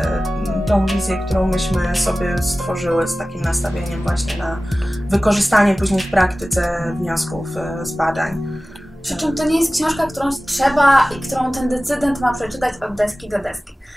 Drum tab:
HH |x-----------x-----------x-----------x-----------x-----------------------x-----------x-----------|x-----------x-----------x-----------x--x--x--x--------------------------------------------------|x-----------x-----------x-----------x-----------x-----------------------x-----------x-----------|x-----------x---x---x---x-----------x--x--x--x--x-----------------------x-----------x-----------|
CP |------------------------------------------------x-----------------------------------------------|------------x-----------------------------------------------------------------------------------|------------------------------------------------x-----------------------------------------------|------------x-----------------------------------x-----------------------------------------------|
SD |------------------------------------------------------------------------------------------------|------r-----------------------------------------------------------------------------------------|------------------------------------------------------------------------------------------------|------------------------------------------------------------------------------------------------|
BD |o-----------------------------------o-----------------------------------o-----------------------|o-----------------------------------o-----------------------------------------------------------|o-----------------------------------o-----------------------------------o-----------------------|o-----------------------------------o-----------------------o-----------------o-----------------|

HH |------------------------------------------------------------------------------------------------|------------------------------------------------------------------------------------------------|------------------------------------------------------------------------------------------------|------------------------------------------------------------------------------------------------|
CP |------------------------------------------------------------------------------------------------|------------------------------------------------------------------------------------------------|------------------------------------------------------------------------------------------------|------------------------------------------------------------------------------------------------|
SD |------------------------------------------------------------------------------------------------|------------------------------------------------------------------------------------------------|------------------------------------------------------------------------------------------------|------------------------------------------------------------------------------------------------|
BD |------------------------------------------------------------------------------------------------|------------------------------------------------------------------------------------------------|------------------------------------------------------------------------------------------------|------------------------------------------------------------------------------------------------|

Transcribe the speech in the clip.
mm, tą wizję, którą myśmy sobie stworzyły z takim nastawieniem właśnie na wykorzystanie później w praktyce wniosków e, z badań. Przy czym to nie jest książka, którą trzeba i którą ten decydent ma przeczytać od deski do deski.